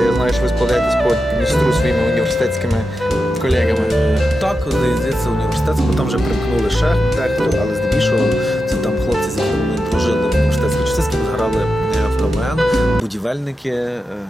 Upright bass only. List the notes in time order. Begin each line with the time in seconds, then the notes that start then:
Already playing: B1
0.28 A1
0.69 B1
1.09 C2
1.49 D2
1.90 E2
2.30 F#2
2.70 G2
3.10 F#2
3.49 E2
3.90 D2
4.30 C2
4.70 B1
5.11 A1
5.51 D2
5.91 C2
6.31 B1
6.71 A1
7.11 C2
7.37 muted upright bass stroke
7.51 G2
7.91 A2
8.31 C3
8.71 B2
9.11 G2
9.51 C2
9.78 muted upright bass stroke
9.92 E2
10.32 D2
10.73 C2
11.12 B1
11.53 A1
11.79 muted upright bass stroke
11.93 C2
12.33 B1
12.72 A1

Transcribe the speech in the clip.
Я знаю, що ви сплавляєтесь по Дністру своїми університетськими колегами. Е, так, здається, університетськими. Там вже примкнули ще дехто, але здебільшого це там хлопці, з якими ми дружили в університетській часи, з ким зграли е, в КВН, будівельники, е,